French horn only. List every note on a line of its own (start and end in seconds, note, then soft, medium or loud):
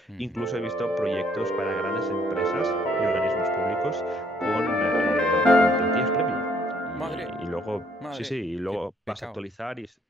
0.86 1.38 A4 medium
1.36 1.87 G4 medium
1.85 2.35 E4 medium
2.36 2.85 F4 medium
2.86 3.36 G4 medium
3.37 4.14 A4 soft
4.41 4.47 C4 medium
4.55 4.61 A#3 soft
4.68 4.73 C4 medium
4.81 4.86 A3 medium
4.92 4.98 A#3 medium
5.06 5.12 A3 medium
5.32 5.38 F3 medium
5.44 5.66 A3 medium